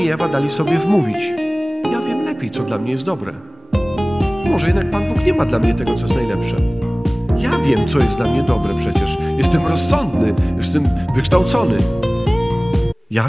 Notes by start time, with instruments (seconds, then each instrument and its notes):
Already playing: upright piano A#2 D#4 F4 G4
0.18 upright piano D#4 F4 A#4, clean electric guitar G#4
0.65 upright piano D#4 F4 G4, clean electric guitar G4
1.14 clean electric guitar F4
1.37 clean electric guitar D#4
1.84 upright piano F3 C4 C#4 F4, clean electric guitar G#4
2.07 upright piano C4 C#4 D#4
2.54 upright piano C4 C#4 G4
3.73 fingered electric bass F1, upright piano C3 G#3 D#4 F4, clean electric guitar C5, kick
3.96 fingered electric bass F1, upright piano G#3 D#4 F4, clean electric guitar G#4
4.20 clean electric guitar G4, kick, snare
4.44 fingered electric bass F1, upright piano G#3 D#4 F4, clean electric guitar F4
4.68 fingered electric bass F1, kick
4.92 fingered electric bass F1, clean electric guitar D#4
5.15 fingered electric bass F1, clean electric guitar D#4, kick, snare
5.38 fingered electric bass G#1
5.62 fingered electric bass A#1, upright piano A#2 F3 A#3 D4 F4, clean electric guitar F4, kick
5.86 fingered electric bass A#1, upright piano A#3 D4 F4, clean electric guitar G#4
6.10 clean electric guitar A#4, kick, snare
6.33 fingered electric bass A#1, upright piano A#3 D4 F4
6.58 fingered electric bass A#1, kick
6.82 fingered electric bass A#1
7.05 fingered electric bass A#1, kick, snare
7.28 fingered electric bass D#2, upright piano A#2 G3 D#4 F4, kick
7.53 clean electric guitar A#4
7.76 fingered electric bass D#2, upright piano G3 D#4 F4, clean electric guitar G#4
8.00 clean electric guitar G4, kick, snare
8.23 fingered electric bass D#2, upright piano G3 D#4 F4, clean electric guitar F4
8.48 fingered electric bass D#2, clean electric guitar F4, kick
8.71 fingered electric bass D#2
8.95 fingered electric bass D#2, clean electric guitar G4, kick, snare
9.18 fingered electric bass D#2
9.42 fingered electric bass F2, upright piano F3 C4 C#4 F4, clean electric guitar F4, kick, closed hi-hat
9.65 fingered electric bass F2, upright piano C4 C#4 F4, closed hi-hat
9.90 kick, snare, closed hi-hat
10.13 fingered electric bass F2, upright piano C4 C#4 D#4, closed hi-hat
10.38 fingered electric bass F2, kick, closed hi-hat
10.61 fingered electric bass F2, closed hi-hat
10.85 fingered electric bass F2, upright piano F5, kick, snare, closed hi-hat
10.96 high tom
11.08 fingered electric bass G#1, upright piano A#5, closed hi-hat, mid tom
11.20 floor tom
11.31 fingered electric bass A#1, upright piano A#2 F3 A#3 C#4 F4, analog synth pad C#3 F3 A#3 F4 A#4, clean electric guitar C#5, kick, closed hi-hat, crash
11.55 upright piano A#3 C#4 F4, closed hi-hat, floor tom
11.67 fingered electric bass A#1
11.79 fingered electric bass A#1, kick, snare, closed hi-hat
12.03 fingered electric bass A#1, clean electric guitar C5, closed hi-hat, floor tom
12.26 fingered electric bass A#1, clean electric guitar A#4, kick, closed hi-hat
12.50 fingered electric bass A#1, closed hi-hat
12.61 closed hi-hat
12.73 fingered electric bass G#1, kick, snare, closed hi-hat
12.85 floor tom